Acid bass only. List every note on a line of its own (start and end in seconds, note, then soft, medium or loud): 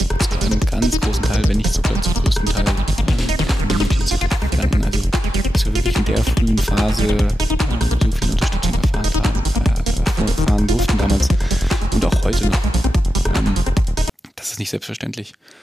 0.21 0.25 F4 loud
0.31 0.35 G#3 medium
0.41 0.48 G3 medium
0.51 0.54 C4 medium
0.62 0.64 D#3 medium
0.82 0.87 D#4 medium
0.92 0.97 D#4 medium
1.03 1.07 D#4 loud
1.13 1.17 G3 medium
1.23 1.26 D#3 medium
1.34 1.36 A#3 medium
1.44 1.48 D#3 medium
1.64 1.67 F3 medium
1.85 1.89 D#4 loud
1.95 2.00 G3 medium
2.05 2.12 F3 medium
2.16 2.18 A#3 medium
2.26 2.29 D#3 medium
2.47 2.51 D#4 medium
2.57 2.61 D#4 medium
2.67 2.72 D#4 loud
2.77 2.82 G3 medium
2.88 2.90 D#3 medium
2.98 3.01 A#3 medium
3.08 3.13 D#3 medium
3.29 3.35 D#4 medium
3.39 3.43 D#3 loud
3.60 3.64 D#3 medium
3.70 3.77 F3 loud
3.80 3.83 D#4 loud
3.90 3.93 F3 medium
4.11 4.15 F4 medium
4.21 4.26 F4 medium
4.32 4.36 F4 loud
4.42 4.46 G#3 medium
4.52 4.55 F3 medium
4.62 4.65 C4 medium
4.73 4.77 F3 medium
4.93 4.96 G3 medium
5.14 5.18 F4 loud
5.24 5.28 G#3 medium
5.34 5.41 G3 medium
5.45 5.47 C4 medium
5.55 5.57 F3 medium
5.75 5.80 F4 medium
5.86 5.90 F4 medium
5.96 6.00 F4 loud
6.06 6.11 G#3 medium
6.16 6.19 F3 medium
6.27 6.29 C4 medium
6.37 6.41 F3 medium
6.57 6.60 G3 medium
6.78 6.83 F4 loud
6.88 6.93 G#3 medium
6.99 7.05 G3 medium
7.09 7.12 C4 medium
7.19 7.22 D#3 medium
7.40 7.44 D#4 medium
7.50 7.54 D#4 medium
7.60 7.65 D#4 loud
7.71 7.75 G3 medium
7.81 7.83 D#3 medium
7.91 7.94 A#3 medium
8.01 8.06 D#3 medium
8.22 8.25 F3 medium
8.42 8.47 D#4 loud
8.53 8.57 G3 medium
8.63 8.70 F3 medium
8.73 8.76 A#3 medium
8.84 8.86 D#3 medium
9.04 9.09 D#4 medium
9.14 9.19 D#4 medium
9.25 9.29 D#4 loud
9.35 9.39 G3 medium
9.45 9.48 D#3 medium
9.55 9.58 A#3 medium
9.66 9.70 D#3 medium
9.86 9.91 A#3 medium
10.07 10.11 G3 medium
10.17 10.22 F3 loud
10.27 10.32 A#3 medium
10.38 10.44 D#3 medium
10.48 10.51 F3 medium
10.69 10.73 F4 medium
10.79 10.83 F4 medium
10.89 10.93 F4 loud
10.99 11.04 G#3 medium
11.10 11.12 F3 medium
11.20 11.23 C4 medium
11.30 11.35 F3 medium
11.51 11.53 G3 medium
11.71 11.76 F4 loud
11.81 11.86 G#3 medium
11.92 11.96 F3 medium
12.02 12.05 C4 medium
12.12 12.15 F3 medium
12.33 12.37 F4 medium
12.43 12.48 F4 medium
12.53 12.58 F4 loud
12.64 12.68 G#3 medium
12.74 12.77 F3 medium
12.84 12.87 C4 medium
12.95 12.99 F3 medium
13.15 13.18 G3 medium
13.36 13.40 F4 loud
13.46 13.50 G#3 medium
13.56 13.61 F3 medium
13.66 13.69 C4 medium
13.77 13.79 D#3 medium
13.97 14.02 D#4 medium